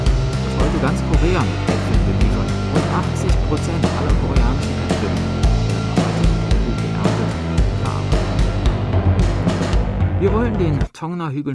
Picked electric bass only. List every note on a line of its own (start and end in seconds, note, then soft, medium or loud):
0.06 0.32 C2 loud
0.33 0.59 C2 medium
0.59 0.85 C2 medium
0.87 1.12 C2 medium
1.13 1.64 G1 medium
1.68 1.94 G1 medium
1.94 2.20 G1 medium
2.21 2.47 G1 medium
2.50 2.74 G1 medium
2.76 3.01 G1 medium
3.02 3.28 E1 medium
3.29 3.54 F1 medium
3.56 3.81 F1 medium
3.82 4.08 F1 loud
4.09 4.35 F1 medium
4.37 4.62 F1 loud
4.63 4.89 F1 medium
4.91 5.16 F1 medium
5.16 5.42 F1 medium
5.44 5.94 A1 medium
5.98 6.23 A1 loud
6.24 6.49 A1 medium
6.51 6.76 A1 medium
6.77 7.03 A1 medium
7.05 7.30 A1 loud
7.34 7.58 E2 medium
7.59 7.84 G1 medium
7.86 8.11 G1 medium
8.12 8.38 G1 loud
8.39 8.65 G1 medium
8.65 8.91 G1 medium
8.92 9.18 G1 medium
9.19 9.45 G1 medium
9.46 9.72 G1 medium
9.73 9.98 G1 medium
10.00 10.25 G1 medium
10.27 10.52 G1 medium
10.56 10.80 G1 medium
10.81 10.88 G1 medium